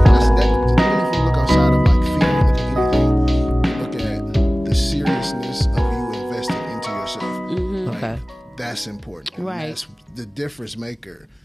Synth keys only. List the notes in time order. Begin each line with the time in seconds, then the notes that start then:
0.05 B3 F#4 A#4 B4 G#5
0.77 D#5 A#5
1.49 F#3 B3 D#4 D#5 B5
2.21 B4 G#5
2.76 F#4 D#5
2.92 G#3 C#4 D#4
4.35 G3 C#4 E4
5.05 A#4 G5
5.77 B3 F#4 A#4 B4 G#5
6.48 D#5 A#5
6.84 E5 C#6
7.21 F#3 B3 D#4 D#5 B5
8.28 C#5 A#5
8.62 G#3 C#4 D#4 B4 G#5
9.34 F#5 C#6
9.70 D#5 B5
10.07 G3 C#4 E4 C#5 A#5